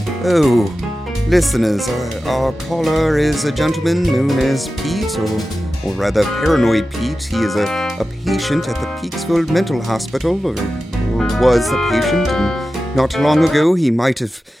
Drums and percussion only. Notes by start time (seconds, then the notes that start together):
0.06 kick, ride
0.30 ride
0.42 kick, hi-hat pedal, ride
0.67 ride
0.79 kick, ride
1.15 kick, hi-hat pedal, ride
1.39 kick, ride
1.51 kick, ride
1.87 kick, hi-hat pedal, ride
2.11 ride
2.24 kick, snare
2.47 kick
2.60 kick, hi-hat pedal, ride
2.83 snare, ride
2.96 kick, ride
3.32 kick, snare, hi-hat pedal, ride
3.56 kick, ride
3.68 kick, ride
4.04 kick, hi-hat pedal, ride
4.28 snare
4.40 kick, ride
4.53 snare
4.65 snare
4.77 kick, hi-hat pedal, ride
5.01 snare, ride
5.25 snare
5.38 snare
5.50 snare, hi-hat pedal
5.73 kick, crash
5.86 kick, snare
6.09 kick
6.22 snare, hi-hat pedal, ride
6.45 kick, ride
6.94 hi-hat pedal, ride
7.30 kick, ride
7.54 snare
7.66 hi-hat pedal, ride
7.90 ride
8.02 kick
8.26 kick
8.39 hi-hat pedal, ride
8.63 ride
8.75 kick, ride
9.12 hi-hat pedal, ride
9.36 ride
9.48 kick, ride
9.84 hi-hat pedal, ride
10.08 ride
10.20 kick, ride
10.57 hi-hat pedal, ride
10.81 ride
10.93 kick, ride
11.29 hi-hat pedal, ride
11.53 ride
11.65 kick, ride
12.02 hi-hat pedal, ride
12.25 kick, ride
12.74 hi-hat pedal, ride
12.98 ride
13.10 kick, ride
13.34 ride
13.46 hi-hat pedal, ride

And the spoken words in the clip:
Oh, listeners, uh, our caller is a gentleman known as Pete, or, or rather Paranoid Pete. He is a, a patient at the Peaksville Mental Hospital, or, or was a patient, and not long ago he might have